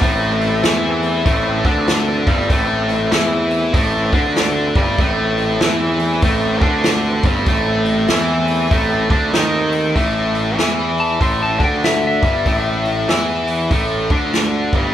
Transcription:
0.01 picked electric bass A1, distorted electric guitar A2 A3, tonewheel organ E3 A3 C4 A4, kick, open hi-hat
0.41 open hi-hat
0.63 picked electric bass E2, distorted electric guitar E3 E4, snare, open hi-hat
1.03 open hi-hat
1.26 picked electric bass A1, distorted electric guitar A2 A3, kick, open hi-hat
1.65 picked electric bass D2, distorted electric guitar D3 D4, kick, open hi-hat
1.87 snare, open hi-hat
2.27 picked electric bass G1, distorted electric guitar G2 G3, kick, open hi-hat
2.49 picked electric bass A1, distorted electric guitar A2 A3, tonewheel organ E3 A3 C4, kick, open hi-hat
2.89 open hi-hat
3.11 picked electric bass E2, distorted electric guitar E3 E4, snare, open hi-hat
3.51 open hi-hat
3.73 picked electric bass A1, distorted electric guitar A2 A3, kick, open hi-hat
4.13 picked electric bass D2, distorted electric guitar D3 D4, kick, open hi-hat
4.36 snare, open hi-hat
4.75 picked electric bass G1, distorted electric guitar G2 G3, kick, open hi-hat
4.98 picked electric bass A1, distorted electric guitar A2 A3, tonewheel organ E3 A3 C4, kick, open hi-hat
5.38 open hi-hat
5.60 picked electric bass E2, distorted electric guitar E3 E4, snare, open hi-hat
5.99 open hi-hat
6.22 picked electric bass A1, distorted electric guitar A2 A3, kick, open hi-hat
6.61 picked electric bass D2, distorted electric guitar D3 D4, kick, open hi-hat
6.84 snare, open hi-hat
7.23 picked electric bass G1, distorted electric guitar G2 G3, kick, open hi-hat
7.46 picked electric bass A1, distorted electric guitar A2 A3, tonewheel organ A3 C4 A4, kick, open hi-hat
7.85 open hi-hat
8.08 picked electric bass E2, distorted electric guitar E3 E4, snare, open hi-hat
8.48 open hi-hat
8.71 picked electric bass A1, distorted electric guitar A2 A3, kick, open hi-hat
9.10 picked electric bass D2, distorted electric guitar D3 D4, kick, open hi-hat
9.33 picked electric bass D#2, distorted electric guitar D#3 D#4, snare, open hi-hat
9.72 open hi-hat
9.96 picked electric bass A1, distorted electric guitar A2 A3, kick, open hi-hat
10.35 open hi-hat
10.58 picked electric bass E2, distorted electric guitar E3 E4, snare, open hi-hat
10.98 lead electric guitar A5, open hi-hat
11.21 picked electric bass A1, distorted electric guitar A2 A3, lead electric guitar C6, kick, open hi-hat
11.43 lead electric guitar A5
11.59 picked electric bass D2, distorted electric guitar D3 D4, kick, open hi-hat
11.64 lead electric guitar G5
11.84 lead electric guitar E5, snare, open hi-hat
12.07 lead electric guitar E5
12.23 picked electric bass G1, distorted electric guitar G2 G3, kick, open hi-hat
12.46 picked electric bass A1, distorted electric guitar A2 A3, kick, open hi-hat
12.85 open hi-hat
13.09 picked electric bass E2, distorted electric guitar E3 E4, snare, open hi-hat
13.48 open hi-hat
13.71 picked electric bass A1, distorted electric guitar A2 A3, kick, open hi-hat
14.10 picked electric bass D2, distorted electric guitar D3 D4, kick, open hi-hat
14.33 snare, open hi-hat
14.73 picked electric bass G1, distorted electric guitar G2 G3, kick, open hi-hat

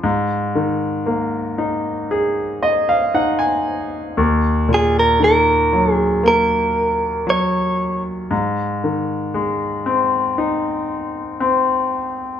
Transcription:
0.04 grand piano G#2
0.55 grand piano D#3
1.06 grand piano A#3
1.58 grand piano D#4
2.11 grand piano G#4
2.63 grand piano D#5
2.89 grand piano F5
3.14 grand piano D#4 F#5
3.39 grand piano G#5
4.17 grand piano D#2
4.69 grand piano A#2
4.74 clean electric guitar G#4
4.99 clean electric guitar A#4
5.20 grand piano D#3
5.24 clean electric guitar A#4
5.73 grand piano F#3
5.93 clean electric guitar G#4
6.23 grand piano A#3
6.28 clean electric guitar A#4
7.27 grand piano F#3, clean electric guitar C#5
8.31 grand piano G#2
8.84 grand piano D#3
9.34 grand piano G#3
9.86 grand piano C4
10.38 grand piano D#4
11.40 grand piano C4

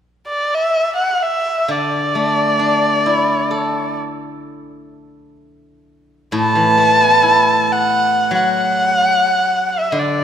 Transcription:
0.28 erhu D5
0.55 erhu E5
0.96 erhu F#5
1.15 erhu F#5
1.22 erhu E5
1.68 guzheng D3, erhu D5
2.15 guzheng A3
2.59 guzheng D4
3.06 guzheng E4
3.51 guzheng A4
6.32 guzheng A2, erhu A5
6.55 guzheng E3
6.78 guzheng A3
7.01 guzheng B3
7.23 guzheng E4
7.72 erhu F#5
8.31 guzheng F#3
8.35 erhu F#5
9.79 erhu E5
9.92 guzheng D3
9.99 erhu D5

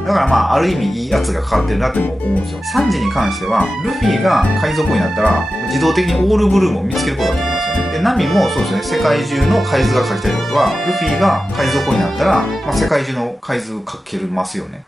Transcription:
Already playing: upright bass F2
0.27 upright bass E2, steel-string acoustic guitar C#3 E3 A3 C#4 G4
0.53 steel-string acoustic guitar A3 C#4 G4
0.69 upright bass D2, steel-string acoustic guitar D3 F3 C4 D4 A4
1.11 upright bass C2, steel-string acoustic guitar D3 F3 C4 D4 A4
1.52 upright bass A1, steel-string acoustic guitar D3 F3 C4 D4 A4
1.94 upright bass C2, steel-string acoustic guitar D3 F3 C4 D4 A4
2.20 steel-string acoustic guitar C4 D4 A4
2.35 upright bass E2, steel-string acoustic guitar E3 B3 D4 G#4
2.61 accordion A5
2.77 upright bass C#2, steel-string acoustic guitar E3 B3 D4 G#4, accordion B5
3.04 accordion C#6
3.18 upright bass D2, steel-string acoustic guitar E3 B3 D4 G#4, accordion D6
3.44 accordion C#6, muted upright bass stroke
3.60 upright bass E2, steel-string acoustic guitar E3 B3 D4 G#4, accordion B5
3.86 steel-string acoustic guitar B3 D4 G#4, accordion A5, muted upright bass stroke
4.01 upright bass A2, steel-string acoustic guitar C#3 E3 A3 C#4 G4, accordion G5
4.27 accordion G#5
4.42 upright bass G2, steel-string acoustic guitar C#3 E3 A3 C#4 G4, accordion A5
4.69 accordion A#5, muted upright bass stroke
4.84 upright bass F2, steel-string acoustic guitar C#3 E3 A3 C#4 G4, accordion A5
5.25 upright bass E2, steel-string acoustic guitar C#3 E3 A3 C#4 G4
5.50 steel-string acoustic guitar A3 C#4 G4, muted upright bass stroke
5.66 upright bass D2, steel-string acoustic guitar D3 F3 C4 D4 A4
6.08 upright bass C2, steel-string acoustic guitar D3 F3 C4 D4 A4
6.50 upright bass F2, steel-string acoustic guitar D3 F3 C4 D4 A4
6.91 upright bass C2, steel-string acoustic guitar D3 F3 C4 D4 A4, accordion A4, violin D5
7.17 steel-string acoustic guitar C4 D4 A4, accordion C5, violin E5
7.32 upright bass D2, steel-string acoustic guitar D3 F3 C4 D4 A4, accordion D5, violin F5
7.59 muted upright bass stroke
7.74 upright bass E2, steel-string acoustic guitar D3 F3 C4 D4 A4
8.16 upright bass F2, steel-string acoustic guitar D3 F3 C4 D4 A4
8.20 accordion A4, violin D5
8.57 upright bass A2, steel-string acoustic guitar D3 F3 C4 D4 A4
8.62 accordion F4, violin A4
8.84 steel-string acoustic guitar C4 D4 A4, accordion F4, muted upright bass stroke
8.89 violin A#4
8.99 upright bass A#2, steel-string acoustic guitar D3 F3 A#3 D4 A4
9.29 accordion F4, violin A4
9.41 upright bass G2, steel-string acoustic guitar D3 F3 A#3 D4 A4
9.83 upright bass A2, steel-string acoustic guitar D3 F3 A#3 D4 A4
10.24 upright bass A#2, steel-string acoustic guitar D3 F3 A#3 D4 A4
10.29 accordion A#4, violin D5
10.49 steel-string acoustic guitar A#3 D4 A4, accordion C5
10.55 violin E5
10.66 steel-string acoustic guitar B2 F3 B3 D4 G4 B4, upright bass D3
10.70 accordion D5, violin F5
11.06 upright bass G2, steel-string acoustic guitar B2 F3 B3 D4 G4 B4
11.48 upright bass F2, steel-string acoustic guitar B2 F3 B3 D4 G4 B4
11.53 accordion B4, violin D5
11.90 upright bass D2, steel-string acoustic guitar B2 F3 B3 D4 G4 B4
11.94 accordion D4, violin G4
12.15 steel-string acoustic guitar B3 D4 G4 B4
12.20 accordion E4, violin A4
12.31 upright bass A1, steel-string acoustic guitar C#3 E3 A3 C#4 G4
12.60 accordion E4, violin G4
12.72 upright bass G#1, steel-string acoustic guitar C#3 E3 A3 C#4 G4

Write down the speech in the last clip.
だからまあ、ある意味いい圧がかかってるなっても思うんですよ。サンジに関しては、ルフィが海賊王になったら、自動的にオールブルームを見つけることができますよね。で、ナミもそうですよね。世界中の海図が書きたいってことは、ルフィが海賊王になったら、まあ、世界中の海図書けますよね。